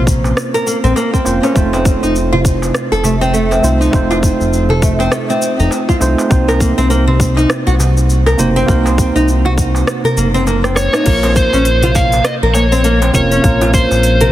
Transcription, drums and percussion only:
0.07 kick, cabasa
0.24 darbuka tek, cabasa
0.37 cross-stick, cabasa
0.55 darbuka tek, cabasa
0.67 cabasa
0.85 cabasa
0.96 darbuka tek, cabasa
1.14 kick, cabasa
1.25 darbuka ka, cabasa
1.43 darbuka ka, darbuka tek, cabasa
1.56 kick, cabasa
1.73 darbuka tek, cabasa
1.85 kick, cabasa
2.03 cabasa
2.16 cabasa
2.33 darbuka dum
2.45 kick, cabasa
2.62 darbuka tek, cabasa
2.75 cross-stick, cabasa
2.92 darbuka ka, cabasa
3.04 darbuka tek, darbuka dum, cabasa
3.21 darbuka ka, cabasa
3.34 cabasa
3.52 darbuka tek, cabasa
3.64 darbuka dum, cabasa
3.82 cabasa
3.93 kick, cabasa
4.11 darbuka tek, cabasa
4.23 kick, cabasa
4.41 cabasa
4.53 cabasa
4.69 darbuka ka, darbuka dum
4.82 kick, cabasa
4.99 darbuka tek, cabasa
5.12 cross-stick, cabasa
5.29 darbuka tek, cabasa
5.42 cabasa
5.60 cabasa
5.71 darbuka tek, cabasa
5.89 kick, cabasa
6.01 darbuka ka, cabasa
6.18 darbuka ka, darbuka tek, cabasa
6.31 kick, cabasa
6.49 darbuka tek, cabasa
6.60 kick, cabasa
6.78 cabasa
6.91 cabasa
7.08 darbuka dum
7.20 kick, cabasa
7.37 darbuka tek, cabasa
7.50 cross-stick, cabasa
7.67 darbuka ka, cabasa
7.79 darbuka tek, darbuka dum, cabasa
7.97 darbuka ka, cabasa
8.10 cabasa
8.26 darbuka tek, cabasa
8.39 darbuka dum, cabasa
8.57 cabasa
8.68 kick, cabasa
8.86 darbuka tek, cabasa
8.98 kick, cabasa
9.16 cabasa
9.28 cabasa
9.45 darbuka ka, darbuka dum
9.58 kick, cabasa
9.75 darbuka tek, cabasa
9.87 cross-stick, cabasa
10.04 darbuka tek, darbuka dum, cabasa
10.17 cabasa
10.35 cabasa
10.47 darbuka tek, cabasa
10.64 cross-stick, cabasa
10.75 cross-stick, darbuka ka, cabasa
10.93 cross-stick, darbuka ka, darbuka tek, cabasa
11.06 kick, open hi-hat, crash, cabasa
11.23 open hi-hat, darbuka tek
11.36 kick, cabasa
11.53 darbuka ka, cabasa
11.65 open hi-hat, cabasa
11.82 open hi-hat, darbuka dum
11.95 kick, cabasa
12.12 open hi-hat, darbuka ka, darbuka tek, cabasa
12.25 cross-stick, open hi-hat, cabasa
12.54 darbuka ka, darbuka tek, cabasa
12.72 cabasa
12.84 open hi-hat, cabasa
13.02 open hi-hat, darbuka ka, darbuka tek
13.13 kick, darbuka dum, cabasa
13.31 open hi-hat, cabasa
13.44 kick, open hi-hat, cabasa
13.61 open hi-hat, darbuka tek
13.74 kick, cabasa
13.91 darbuka ka, cabasa
14.03 open hi-hat, cabasa
14.21 open hi-hat, darbuka dum

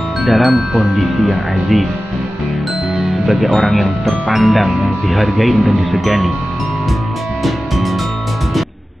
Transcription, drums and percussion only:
6.88 kick, closed hi-hat
7.16 closed hi-hat
7.43 snare, closed hi-hat
7.71 kick, closed hi-hat
7.85 closed hi-hat
7.99 closed hi-hat
8.27 closed hi-hat
8.41 kick, closed hi-hat
8.54 snare, closed hi-hat

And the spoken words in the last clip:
dalam kondisi yang aziz. Sebagai orang yang terpandang yang dihargai dan disegani. Ya.